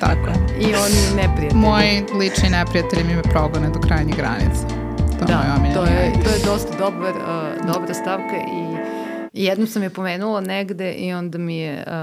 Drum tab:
HH |x-xxxxxxx-xxxxxx|x-xxxxxxx-xxxxxx|x-xxxxxxx-xxxxxx|----------------|
SD |----o-------o---|----o-------o---|----o-------o---|----------------|
BD |o-o---o-o-o-----|o-----o---o---o-|--o---o-o-o-----|----------------|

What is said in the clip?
Tako je. I oni neprijatelji. Moji lični neprijatelji mi me progone do krajnjih granica. To da, to je, to je dosta dobar, uh, dobra stavka i, i jednom sam je pomenula negde i onda mi je